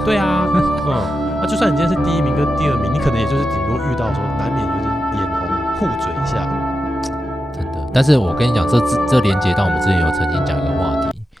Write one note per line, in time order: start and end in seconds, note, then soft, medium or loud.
0.00 1.95 D2 soft
0.00 0.19 F#3 soft
0.00 0.19 A3 soft
0.00 0.20 D4 soft
0.00 2.00 F#4 soft
0.00 0.94 D5 medium
0.20 0.56 F#3 soft
0.20 0.56 A3 soft
0.20 0.57 D4 soft
0.57 0.90 F#3 soft
0.57 0.91 A3 soft
0.57 0.91 D4 soft
0.91 1.25 F#3 soft
0.91 1.26 A3 soft
0.91 1.27 D4 soft
0.91 1.97 E5 medium
1.27 1.59 F#3 soft
1.27 1.60 A3 soft
1.27 1.60 D4 soft
1.60 2.00 F#3 soft
1.60 2.00 A3 soft
1.60 4.12 D4 soft
1.96 4.12 D2 medium
1.96 3.01 D5 medium
2.30 2.63 G3 soft
2.30 2.63 B3 soft
2.30 2.64 E4 soft
2.64 2.97 G3 soft
2.64 2.98 B3 soft
2.64 2.98 E4 soft
2.98 3.34 G3 soft
2.98 3.34 B3 soft
2.98 3.34 E4 soft
2.98 3.77 C#5 medium
3.35 3.69 G3 soft
3.35 3.69 B3 soft
3.35 3.70 E4 soft
3.70 4.42 G3 soft
3.70 4.12 B3 soft
3.70 4.44 E4 soft
3.78 4.08 B4 medium
4.07 6.15 C#2 soft
4.07 7.73 A4 medium
4.43 4.77 G3 soft
4.43 4.78 E4 soft
4.47 4.78 A4 soft
4.78 5.12 G3 soft
4.78 5.13 E4 soft
4.78 5.13 A4 soft
5.13 5.47 G3 soft
5.13 5.47 E4 soft
5.13 5.48 A4 soft
5.48 5.80 G3 soft
5.48 5.81 E4 soft
5.48 5.81 A4 soft
5.82 6.49 G3 soft
5.82 6.49 E4 soft
5.82 6.49 A4 soft
6.16 8.29 C#2 soft
6.50 6.84 G3 soft
6.50 6.85 E4 soft
6.50 6.86 A4 soft
6.85 7.19 G3 soft
6.85 7.20 E4 soft
6.85 7.21 A4 soft
7.19 7.56 G3 soft
7.19 7.56 E4 soft
7.24 7.56 A4 soft
7.57 7.92 G3 soft
7.57 7.92 E4 soft
7.57 7.92 A4 soft
7.93 8.31 G3 soft
7.93 8.31 E4 soft
7.93 8.62 A4 soft
8.24 10.39 D2 medium
8.24 9.32 D5 medium
8.62 8.94 F#3 soft
8.62 8.94 F#4 soft
8.62 8.96 A4 soft
8.95 9.28 F#3 soft
8.95 9.29 F#4 soft
8.95 9.29 A4 soft
9.29 9.62 F#3 soft
9.29 9.63 F#4 soft
9.29 9.63 A4 soft
9.29 10.36 F#5 medium
9.63 9.96 F#3 soft
9.63 9.96 F#4 soft
9.63 9.97 A4 soft
9.97 10.37 F#3 soft
9.97 10.37 F#4 soft
9.97 10.68 A4 soft
10.33 11.11 C#2 medium
10.33 11.11 E5 medium
10.68 11.03 A3 soft
10.68 11.03 G4 soft
10.68 11.04 A4 soft
11.03 11.11 A3 soft
11.03 11.11 G4 soft
11.03 11.11 A4 soft